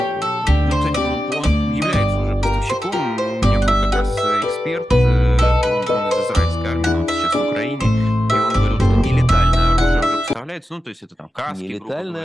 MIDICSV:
0, 0, Header, 1, 4, 480
1, 0, Start_track
1, 0, Key_signature, -2, "minor"
1, 0, Tempo, 490196
1, 464, Time_signature, 3, 2, 24, 8
1, 3363, Key_signature, 1, "major"
1, 10117, End_track
2, 0, Start_track
2, 0, Title_t, "Mandolin"
2, 0, Program_c, 0, 25
2, 0, Note_on_c, 0, 67, 69
2, 201, Note_off_c, 0, 67, 0
2, 212, Note_on_c, 0, 69, 76
2, 457, Note_on_c, 0, 67, 90
2, 464, Note_off_c, 0, 69, 0
2, 687, Note_off_c, 0, 67, 0
2, 696, Note_on_c, 0, 72, 91
2, 920, Note_off_c, 0, 72, 0
2, 924, Note_on_c, 0, 74, 106
2, 1272, Note_off_c, 0, 74, 0
2, 1290, Note_on_c, 0, 75, 83
2, 1339, Note_off_c, 0, 75, 0
2, 1406, Note_on_c, 0, 74, 92
2, 1752, Note_off_c, 0, 74, 0
2, 1781, Note_on_c, 0, 75, 89
2, 1884, Note_off_c, 0, 75, 0
2, 1888, Note_on_c, 0, 74, 87
2, 2345, Note_off_c, 0, 74, 0
2, 2379, Note_on_c, 0, 70, 86
2, 2636, Note_off_c, 0, 70, 0
2, 2640, Note_on_c, 0, 72, 81
2, 2704, Note_off_c, 0, 72, 0
2, 2758, Note_on_c, 0, 69, 67
2, 2807, Note_off_c, 0, 69, 0
2, 2862, Note_on_c, 0, 67, 55
2, 2867, Note_on_c, 0, 70, 60
2, 3112, Note_off_c, 0, 70, 0
2, 3115, Note_on_c, 0, 72, 70
2, 3210, Note_off_c, 0, 67, 0
2, 3342, Note_off_c, 0, 72, 0
2, 3356, Note_on_c, 0, 74, 101
2, 3530, Note_off_c, 0, 74, 0
2, 3544, Note_on_c, 0, 78, 64
2, 3597, Note_off_c, 0, 78, 0
2, 3601, Note_on_c, 0, 76, 96
2, 3836, Note_off_c, 0, 76, 0
2, 3839, Note_on_c, 0, 78, 91
2, 3906, Note_off_c, 0, 78, 0
2, 4086, Note_on_c, 0, 76, 73
2, 4308, Note_off_c, 0, 76, 0
2, 4327, Note_on_c, 0, 74, 69
2, 4771, Note_off_c, 0, 74, 0
2, 4803, Note_on_c, 0, 71, 79
2, 5248, Note_off_c, 0, 71, 0
2, 5275, Note_on_c, 0, 69, 99
2, 5503, Note_off_c, 0, 69, 0
2, 5511, Note_on_c, 0, 71, 88
2, 5691, Note_off_c, 0, 71, 0
2, 5703, Note_on_c, 0, 71, 48
2, 5739, Note_off_c, 0, 71, 0
2, 5743, Note_on_c, 0, 69, 76
2, 5974, Note_off_c, 0, 69, 0
2, 5985, Note_on_c, 0, 72, 81
2, 6212, Note_off_c, 0, 72, 0
2, 6216, Note_on_c, 0, 74, 98
2, 6668, Note_off_c, 0, 74, 0
2, 6697, Note_on_c, 0, 78, 100
2, 6764, Note_off_c, 0, 78, 0
2, 6936, Note_on_c, 0, 76, 86
2, 7163, Note_off_c, 0, 76, 0
2, 7171, Note_on_c, 0, 74, 81
2, 7624, Note_off_c, 0, 74, 0
2, 7642, Note_on_c, 0, 72, 81
2, 8100, Note_off_c, 0, 72, 0
2, 8124, Note_on_c, 0, 76, 85
2, 8312, Note_off_c, 0, 76, 0
2, 8324, Note_on_c, 0, 76, 67
2, 8366, Note_on_c, 0, 74, 75
2, 8387, Note_off_c, 0, 76, 0
2, 8612, Note_off_c, 0, 74, 0
2, 8616, Note_on_c, 0, 72, 66
2, 8843, Note_off_c, 0, 72, 0
2, 8847, Note_on_c, 0, 74, 63
2, 9079, Note_off_c, 0, 74, 0
2, 9095, Note_on_c, 0, 76, 97
2, 9321, Note_off_c, 0, 76, 0
2, 9333, Note_on_c, 0, 76, 82
2, 9562, Note_off_c, 0, 76, 0
2, 9577, Note_on_c, 0, 78, 93
2, 9808, Note_off_c, 0, 78, 0
2, 9815, Note_on_c, 0, 76, 79
2, 10043, Note_off_c, 0, 76, 0
2, 10062, Note_on_c, 0, 74, 81
2, 10117, Note_off_c, 0, 74, 0
2, 10117, End_track
3, 0, Start_track
3, 0, Title_t, "Nylon-string guitar"
3, 0, Program_c, 1, 24
3, 0, Note_on_c, 1, 67, 44
3, 0, Note_on_c, 1, 69, 37
3, 0, Note_on_c, 1, 73, 42
3, 369, Note_off_c, 1, 67, 0
3, 372, Note_off_c, 1, 69, 0
3, 374, Note_off_c, 1, 73, 0
3, 468, Note_on_c, 1, 50, 64
3, 933, Note_off_c, 1, 50, 0
3, 943, Note_on_c, 1, 60, 42
3, 950, Note_on_c, 1, 62, 36
3, 954, Note_on_c, 1, 67, 47
3, 1330, Note_off_c, 1, 60, 0
3, 1331, Note_off_c, 1, 62, 0
3, 1336, Note_off_c, 1, 67, 0
3, 1429, Note_on_c, 1, 50, 60
3, 1894, Note_off_c, 1, 50, 0
3, 1910, Note_on_c, 1, 55, 64
3, 2376, Note_off_c, 1, 55, 0
3, 2386, Note_on_c, 1, 65, 35
3, 2392, Note_on_c, 1, 67, 41
3, 2399, Note_on_c, 1, 70, 39
3, 2776, Note_off_c, 1, 65, 0
3, 2780, Note_off_c, 1, 67, 0
3, 2784, Note_off_c, 1, 70, 0
3, 2869, Note_on_c, 1, 65, 40
3, 2881, Note_on_c, 1, 67, 41
3, 2884, Note_on_c, 1, 70, 40
3, 3261, Note_off_c, 1, 65, 0
3, 3269, Note_off_c, 1, 67, 0
3, 3269, Note_off_c, 1, 70, 0
3, 3370, Note_on_c, 1, 55, 60
3, 3836, Note_off_c, 1, 55, 0
3, 3846, Note_on_c, 1, 67, 41
3, 3852, Note_on_c, 1, 69, 41
3, 3856, Note_on_c, 1, 71, 44
3, 4230, Note_off_c, 1, 67, 0
3, 4234, Note_off_c, 1, 69, 0
3, 4236, Note_off_c, 1, 71, 0
3, 4335, Note_on_c, 1, 67, 44
3, 4336, Note_on_c, 1, 69, 45
3, 4342, Note_on_c, 1, 71, 53
3, 4714, Note_off_c, 1, 69, 0
3, 4715, Note_off_c, 1, 67, 0
3, 4716, Note_off_c, 1, 71, 0
3, 4814, Note_on_c, 1, 59, 55
3, 5272, Note_off_c, 1, 59, 0
3, 5300, Note_on_c, 1, 69, 48
3, 5304, Note_on_c, 1, 71, 48
3, 5310, Note_on_c, 1, 75, 52
3, 5675, Note_off_c, 1, 69, 0
3, 5676, Note_off_c, 1, 71, 0
3, 5677, Note_off_c, 1, 75, 0
3, 5765, Note_on_c, 1, 69, 43
3, 5770, Note_on_c, 1, 71, 44
3, 5772, Note_on_c, 1, 75, 59
3, 6144, Note_off_c, 1, 69, 0
3, 6145, Note_off_c, 1, 71, 0
3, 6148, Note_off_c, 1, 75, 0
3, 6237, Note_on_c, 1, 52, 65
3, 6699, Note_off_c, 1, 52, 0
3, 6716, Note_on_c, 1, 62, 48
3, 6721, Note_on_c, 1, 64, 43
3, 6724, Note_on_c, 1, 68, 51
3, 7096, Note_off_c, 1, 62, 0
3, 7098, Note_off_c, 1, 64, 0
3, 7101, Note_off_c, 1, 68, 0
3, 7186, Note_on_c, 1, 62, 49
3, 7189, Note_on_c, 1, 64, 47
3, 7193, Note_on_c, 1, 68, 52
3, 7570, Note_off_c, 1, 62, 0
3, 7571, Note_off_c, 1, 64, 0
3, 7574, Note_off_c, 1, 68, 0
3, 7681, Note_on_c, 1, 57, 71
3, 8139, Note_off_c, 1, 57, 0
3, 8144, Note_on_c, 1, 67, 43
3, 8150, Note_on_c, 1, 69, 47
3, 8157, Note_on_c, 1, 72, 56
3, 8529, Note_off_c, 1, 67, 0
3, 8533, Note_off_c, 1, 69, 0
3, 8537, Note_off_c, 1, 72, 0
3, 8625, Note_on_c, 1, 67, 50
3, 8631, Note_on_c, 1, 69, 47
3, 8633, Note_on_c, 1, 72, 48
3, 9011, Note_off_c, 1, 67, 0
3, 9015, Note_off_c, 1, 69, 0
3, 9015, Note_off_c, 1, 72, 0
3, 9116, Note_on_c, 1, 52, 60
3, 9579, Note_off_c, 1, 52, 0
3, 9596, Note_on_c, 1, 62, 37
3, 9598, Note_on_c, 1, 64, 37
3, 9608, Note_on_c, 1, 68, 41
3, 9976, Note_off_c, 1, 62, 0
3, 9976, Note_off_c, 1, 64, 0
3, 9984, Note_off_c, 1, 68, 0
3, 10083, Note_on_c, 1, 62, 48
3, 10087, Note_on_c, 1, 64, 49
3, 10117, Note_off_c, 1, 62, 0
3, 10117, Note_off_c, 1, 64, 0
3, 10117, End_track
4, 0, Start_track
4, 0, Title_t, "Upright bass"
4, 0, Program_c, 2, 32
4, 466, Note_on_c, 2, 38, 76
4, 1092, Note_off_c, 2, 38, 0
4, 1420, Note_on_c, 2, 38, 92
4, 1734, Note_off_c, 2, 38, 0
4, 1899, Note_on_c, 2, 31, 83
4, 2531, Note_off_c, 2, 31, 0
4, 3350, Note_on_c, 2, 31, 80
4, 3981, Note_off_c, 2, 31, 0
4, 4806, Note_on_c, 2, 35, 88
4, 5425, Note_off_c, 2, 35, 0
4, 6231, Note_on_c, 2, 40, 81
4, 6852, Note_off_c, 2, 40, 0
4, 7653, Note_on_c, 2, 33, 70
4, 8127, Note_off_c, 2, 33, 0
4, 8374, Note_on_c, 2, 31, 79
4, 8594, Note_off_c, 2, 31, 0
4, 8614, Note_on_c, 2, 30, 80
4, 8839, Note_off_c, 2, 30, 0
4, 8867, Note_on_c, 2, 28, 73
4, 9083, Note_off_c, 2, 28, 0
4, 9105, Note_on_c, 2, 28, 80
4, 9730, Note_off_c, 2, 28, 0
4, 10117, End_track
0, 0, End_of_file